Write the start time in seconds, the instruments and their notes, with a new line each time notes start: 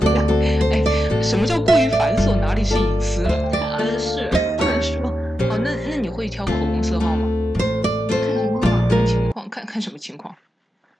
Already playing: grand piano C5 D5 E5 G5
0.01 upright bass D2, nylon-string guitar D3 C4 F#4 A4
0.06 nylon-string guitar D5
0.28 nylon-string guitar C4 F#4 A4
0.61 nylon-string guitar C5
0.86 nylon-string guitar D5
1.10 upright bass A1, nylon-string guitar A2 C4 F#4 A4
1.68 nylon-string guitar E5
1.93 nylon-string guitar D5
2.17 upright bass G1, nylon-string guitar G3 A#3 F4 A4
2.70 nylon-string guitar A#3 F4 A4, grand piano D5
2.75 nylon-string guitar D5
3.24 upright bass D2, nylon-string guitar D3, grand piano E5
3.29 nylon-string guitar C5
3.43 grand piano G5
3.53 nylon-string guitar D5
3.61 grand piano A5
3.78 nylon-string guitar A#3 F4 A4
4.05 grand piano F5
4.31 upright bass D#2, nylon-string guitar D#3 C#4 G4 C5 D#5
4.59 nylon-string guitar C#4 G4 C#5, grand piano A5
5.39 upright bass A#1, nylon-string guitar A#2 C#4 G4 C5
6.47 upright bass D2, nylon-string guitar D3 A3 C4 F4
7.00 nylon-string guitar A3 C4 F4
7.55 upright bass A1, nylon-string guitar A2
7.59 nylon-string guitar C5
7.84 nylon-string guitar D5
8.09 nylon-string guitar A3 C4 F4 C5
8.36 grand piano G5
8.55 grand piano C6
8.61 upright bass A#1, nylon-string guitar A#2 G#3 D4 F4
8.66 nylon-string guitar D5
8.90 nylon-string guitar G#3 D4 F4 A#4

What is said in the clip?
不要哎什么叫过于繁琐？哪里是隐私了？啊，是不能说，哦，那那你会挑口红色号吗？看情况啊。看情况，看看什么情况？